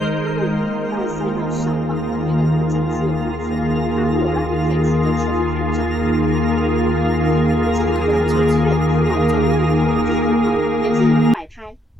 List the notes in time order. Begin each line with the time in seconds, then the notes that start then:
Already playing: D#3 G#3 D#4 A#4 C5 C6
0.11 D#2 D#3 A#4 A#5
0.27 F4
0.41 A#3
0.87 G#4
10.97 D#2 A#4 A#5